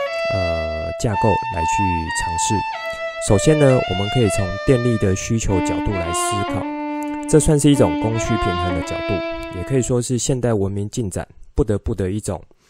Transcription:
X:1
M:2/4
L:1/16
Q:1/4=109
K:Dm
V:1 name="Violin"
e6 z2 | a3 a4 b | a4 e3 z | d3 e f3 e |
d6 z2 | D3 E F3 ^C | D6 z2 | D3 E F3 ^C |
E6 z2 |]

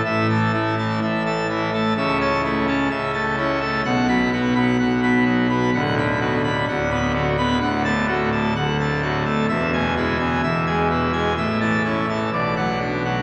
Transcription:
X:1
M:4/4
L:1/8
Q:1/4=127
K:A
V:1 name="Pipe organ"
[A,,e] [E,a] [A,E] [E,a] [A,,e] [A,a] [E,E] [A,a] | [C,e] [Ca] [A,E] [Ca] [C,e] [A,a] [CE] [A,a] | [B,,f] [F,b] [B,F] [F,b] [B,,f] [B,b] [F,F] [B,b] | [D,,f] [D,b] [B,F] [D,b] [D,,f] [B,b] [D,F] [B,b] |
[K:Emix] [D,,f] [A,,a] [A,F] [A,,a] [D,,f] [A,a] [A,,F] [A,a] | [E,,e] [B,,g] [G,E] [B,,g] [E,,e] [G,g] [B,,E] [G,g] | [A,,e] [E,a] [CE] [E,a] [B,,d] [F,f] D [F,f] |]
V:2 name="Pipe organ" clef=bass
A,,,4 A,,,4 | C,,4 C,,4 | B,,,4 B,,,4 | D,,,4 D,,,4 |
[K:Emix] D,,,4 D,,,4 | E,,,4 E,,,4 | A,,,4 B,,,4 |]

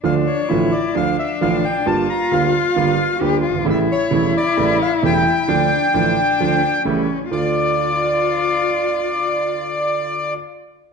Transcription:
X:1
M:4/4
L:1/16
Q:1/4=132
K:Dm
V:1 name="Bandoneon"
f2 ^c4 d2 f2 e2 f2 g2 | a2 b2 f8 z4 | e2 ^c4 d4 f2 g4- | g12 z4 |
d16- | d16 |]
V:2 name="Cello"
D4 E4 D8 | F12 G2 F2 | E16 | D4 D8 ^C4 |
F16- | F16 |]
V:3 name="Grand piano" clef=bass
[D,,D,F,A,F]2 z2 [A,,,A,,D,F,A,F]2 z2 [D,,D,F,A,F]2 z2 [A,,,A,,D,F,A,F]2 z2 | [G,,,G,,D,G,B,F]2 z2 [D,,D,G,B,F]2 z2 [G,,,G,,D,G,B,F]2 z2 [D,,D,G,B,F]2 z/2 ^F,,,/2 G,,,/2 ^G,,,/2 | [A,,,A,,^C,G,A,E]2 z2 [E,,,E,,C,G,A,E]2 z2 [A,,,A,,C,G,A,E]2 z2 [E,,,E,,C,G,A,E]2 z2 | [D,,D,F,A,F]2 z2 [A,,,A,,D,F,A,F]2 z2 [D,,D,F,A,F]2 z2 [A,,,A,,^C,G,A,E]2 z2 |
[D,,A,DF]16- | [D,,A,DF]16 |]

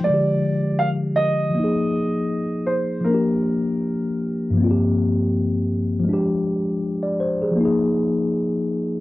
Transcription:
X:1
M:4/4
L:1/16
Q:"Swing 16ths" 1/4=80
K:Fdor
V:1 name="Upright piano"
d4 f2 e8 c2 | B12 z4 | z16 |]
V:2 name="Tine electric piano"
z16 | z16 | z4 z d c A2 z6 z |]
V:3 name="Tine electric piano"
[D,F,A,G]8 [F,B,EA]8 | [F,B,DG]8 [G,,F,B,CFG]8 | [F,A,DG]8 [F,B,EA]8 |]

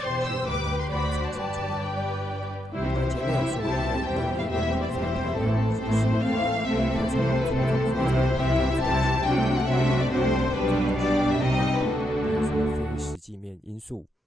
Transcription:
X:1
M:3/4
L:1/16
Q:1/4=138
K:G
V:1 name="Violin section"
c'2 e'2 d'3 c' b3 a | a4 g6 z2 | [K:C] c4 e4 a4 | g3 f e3 d c4 |
A4 c4 f4 | e3 d c3 B A4 | [K:Dmix] c4 e4 a4 | g3 f e3 d c4 |
B4 d3 e _e3 B | A8 z4 |]
V:2 name="Violin section"
[Gc]4 [GB]4 [Fc]4 | [GB]4 [GB]6 z2 | [K:C] [Ec] [Ge] [Ec] [Ge] [Ec] [Ge] [Ec] [Ge] [Ec] [Ge] [Ec] [Ge] | [Gc] [Ee] [Gc] [Ee] [Gc] [Ee] [Gc] [Ee] [Gc] [Ee] [Gc] [Ee] |
[CA] [Ec] [CA] [Ec] [CA] [Ec] [CA] [Ec] [CA] [Ec] [CA] [Ec] | [CA] [Ec] [CA] [Ec] [CA] [Ec] [CA] [Ec] [CA] [Ec] [CA] [Ec] | [K:Dmix] G [Ec] G [Ec] G [Ec] G [Ec] G [Ec] G [Ec] | [CF] [DA] [CF] [DA] [CF] [DA] [CF] [DA] [CF] [DA] [CF] [DA] |
[DG]4 [DG]4 [_EG]4 | [DF]8- [DF]2 z2 |]
V:3 name="Viola section"
c4 B4 d4 | d8- d2 z2 | [K:C] [G,E] [E,C] [G,E] [E,C] [G,E] [E,C] [G,E] [E,C] [G,E] [E,C] [G,E] [E,C] | [G,C] [E,G,] [G,C] [E,G,] [G,C] [E,G,] [G,C] [E,G,] [G,C] [E,G,] [G,C] [E,G,] |
[A,C] [E,A,] [A,C] [E,A,] [A,C] [E,A,] [A,C] [E,A,] [A,C] [E,A,] [A,C] [E,A,] | [A,C] [E,A,] [A,C] [E,A,] [A,C] [E,A,] [A,C] [E,A,] [A,C] [E,A,] [A,C] [E,A,] | [K:Dmix] [E,C] [G,E] [E,C] [G,E] [E,C] [G,E] [E,C] [G,E] [E,C] [G,E] [E,C] [G,E] | [F,D] [A,C] [F,D] [A,C] [F,D] [A,C] [F,D] [A,C] [F,D] [A,C] [F,D] [A,C] |
[G,D]4 [G,D]4 [G,C]4 | [D,A,]8- [D,A,]2 z2 |]
V:4 name="Cello section" clef=bass
E,,4 D,,4 D,,4 | G,,8- G,,2 z2 | [K:C] C,4 C,4 C,4 | E,,4 E,,4 E,,4 |
A,,4 A,,4 A,,4 | C,4 C,4 C,4 | [K:Dmix] C,4 C,4 C,4 | C,4 C,4 C,4 |
B,,8 C,4 | D,,8- D,,2 z2 |]
V:5 name="Double bass section" clef=bass
E,,,4 D,,4 D,,4 | G,,,8- G,,,2 z2 | [K:C] C,,4 C,,4 C,,4 | E,,,4 E,,,4 E,,,4 |
A,,,4 A,,,4 A,,,4 | C,,4 C,,4 C,,4 | [K:Dmix] C,,4 C,,4 C,,4 | C,,4 C,,4 C,,4 |
B,,,8 C,,4 | D,,8- D,,2 z2 |]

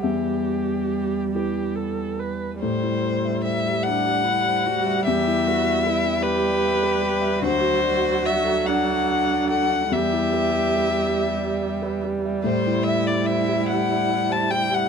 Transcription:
X:1
M:6/8
L:1/16
Q:3/8=48
K:Em
V:1 name="Violin"
z12 | c4 e2 f6 | e6 B6 | c4 e2 f4 f2 |
e8- e2 z2 | c2 e d e2 f3 a g f |]
V:2 name="Grand piano"
[E,,e]6 [EGB]6 | A,, E c e c G e d e c G, e | E,, E B e B G e d e B G e | D,, F d f d A f e f d A f |
E,, E B e B G e d e B G e | A,, E c e c G e d e c G e |]
V:3 name="Viola"
G6 G2 A2 B2 | G,12- | G,12 | F,12 |
G,12- | G,12 |]
V:4 name="Cello"
G,8- G,3 z | z6 D2 E2 F2 | G2 F2 E2 G6 | F6 D6 |
G8- G z3 | E12 |]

